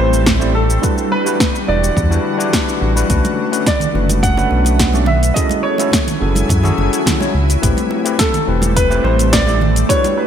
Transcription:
Already playing: G3 A3 C4 E4 G4 C5
0.00 A1 C5
0.13 shaker
0.26 kick, snare, shaker
0.39 A3 C4 E4 G4 D5, shaker
0.55 A4
0.70 shaker
0.82 D3 E3 G3 D4 E4 F#4 B4, kick, shaker
0.98 shaker
1.12 B4
1.25 G3 D4 E4 F#4 B4, shaker
1.40 kick, snare, shaker
1.56 shaker
1.67 E1 G3 D4 E4 F#4 B4 D5
1.84 shaker
1.97 E2, kick, shaker
2.10 G3 D4 E4 F#4 B4, shaker
2.38 G3 D4 E4 F#4 B4, shaker
2.53 kick, snare, shaker
2.69 shaker
2.82 A1
2.95 G3 D4 E4 F#4 B4, shaker
3.09 B1 A3 B3 C#4 D4 F#4 B4, kick, closed hi-hat, shaker
3.25 closed hi-hat, high bongo, high conga, shaker
3.51 A3 C#4 D4 F#4 B4, closed hi-hat, shaker
3.66 D5, kick, snare, closed hi-hat, high bongo, high conga, shaker
3.80 closed hi-hat, low conga, shaker
3.94 F#1 A3 C#4 D4 F#4 B4, high bongo
4.09 closed hi-hat, high conga, shaker
4.23 F#5, kick, closed hi-hat, shaker
4.37 A3 C#4 D4 F#4 B4, high bongo, shaker
4.51 B1, high conga
4.65 closed hi-hat, high bongo, shaker
4.79 kick, snare, closed hi-hat, shaker
4.93 A3 C#4 D4 F#4 D5, high conga, shaker
5.06 E5, high bongo, low conga
5.23 closed hi-hat, shaker
5.34 F#3 C#4 E4 F#4 G#4 A4 D#5 G#5, kick, closed hi-hat, high bongo, shaker
5.49 closed hi-hat, high conga, shaker
5.63 C#5
5.78 G#3 C#4 E4 F#4 A4, closed hi-hat, high bongo, shaker
5.92 kick, snare, closed hi-hat, high conga, shaker
6.07 closed hi-hat, high bongo, low conga, shaker
6.20 F#1 C#4 E4 F#4 G#4 A4
6.35 closed hi-hat, high conga, shaker
6.49 F#2, kick, closed hi-hat, high bongo, shaker
6.63 C#4 E4 F#4 G#4 A4, low conga, shaker
6.78 F#1, high bongo, high conga
6.93 closed hi-hat, shaker
7.06 kick, snare, closed hi-hat, low conga, shaker
7.20 G#3 C#4 E4 F#4 C#5, high bongo, high conga, shaker
7.34 C#2
7.49 closed hi-hat, high bongo, shaker
7.62 A1 G3 A3 C4 E4 G4 B4, kick, closed hi-hat, shaker
7.77 closed hi-hat, high conga, shaker
7.91 high bongo
8.05 A3 C4 E4 G4 B4, closed hi-hat, shaker
8.19 A4, kick, snare, closed hi-hat, high bongo, high conga, shaker
8.33 closed hi-hat, low conga, shaker
8.47 E1 A3 C4 E4 G4 B4
8.62 closed hi-hat, high bongo, high conga, shaker
8.76 B4, kick, closed hi-hat, shaker
8.90 A3 C4 E4 G4 B4, high bongo, shaker
9.04 A1 C5, high conga
9.19 closed hi-hat, shaker
9.33 D5, kick, snare, closed hi-hat, high bongo, shaker
9.46 A3 C4 E4 G4 D5, high conga, shaker
9.61 high bongo, low conga
9.76 closed hi-hat, shaker
9.89 E3 G3 D4 E4 F#4 B4 C#5, kick, closed hi-hat, shaker
10.04 closed hi-hat, high bongo, high conga, shaker
10.17 B4

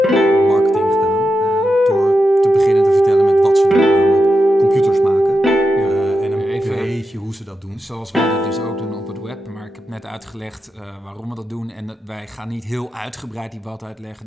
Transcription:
Already playing: C5
0.04 G3
0.09 B3 E4 G4
0.16 A4
0.74 A4
1.63 B4
1.91 G4
3.71 G3
3.75 B3 E4
3.82 A4
5.44 B3 E4 A4
8.15 G3 B3 E4 A4

